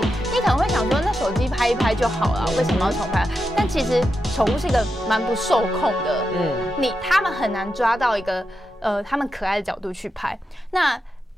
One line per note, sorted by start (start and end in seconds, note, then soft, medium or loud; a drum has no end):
0.00 1.32 F#3 medium
0.00 4.65 F#4 medium
0.00 1.32 A4 medium
0.00 1.34 B4 medium
0.00 kick loud
0.00 snare loud
0.00 closed hi-hat medium
0.14 closed hi-hat medium
0.25 open hi-hat medium
0.36 closed hi-hat medium
0.47 kick loud
0.47 closed hi-hat medium
0.58 closed hi-hat medium
0.69 kick medium
0.69 open hi-hat loud
0.80 closed hi-hat medium
0.91 kick loud
0.91 snare loud
0.91 closed hi-hat medium
1.02 closed hi-hat medium
1.13 open hi-hat medium
1.25 closed hi-hat medium
1.36 4.66 E3 medium
1.36 4.66 E4 medium
1.36 4.66 G#4 medium
1.36 kick loud
1.36 closed hi-hat medium
1.47 closed hi-hat medium
1.58 open hi-hat medium
1.69 closed hi-hat medium
1.80 kick loud
1.80 snare loud
1.80 closed hi-hat medium
1.91 closed hi-hat medium
2.02 open hi-hat medium
2.14 closed hi-hat medium
2.25 kick loud
2.25 closed hi-hat medium
2.36 closed hi-hat medium
2.47 open hi-hat medium
2.58 closed hi-hat medium
2.69 kick loud
2.69 snare loud
2.69 closed hi-hat medium
2.80 closed hi-hat medium
2.91 open hi-hat medium
3.02 closed hi-hat medium
3.13 kick loud
3.13 closed hi-hat medium
3.25 closed hi-hat medium
3.36 open hi-hat medium
3.47 closed hi-hat medium
3.58 kick loud
3.58 snare loud
3.58 closed hi-hat medium
3.69 closed hi-hat medium
3.80 open hi-hat medium
3.91 closed hi-hat medium
4.02 kick loud
4.02 closed hi-hat medium
4.13 closed hi-hat medium
4.25 kick medium
4.25 open hi-hat medium
4.36 closed hi-hat medium
4.47 kick loud
4.47 snare loud
4.47 closed hi-hat medium
4.58 closed hi-hat medium
4.69 9.23 F#3 medium
4.69 9.23 F#4 medium
4.69 9.23 A4 medium
4.69 9.23 C#5 medium
4.69 kick loud
4.69 crash medium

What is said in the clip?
你可能会想说，那手机拍一拍就好了，为什么要重拍？嗯、但其实宠物是一个蛮不受控的，嗯，你他们很难抓到一个呃他们可爱的角度去拍。那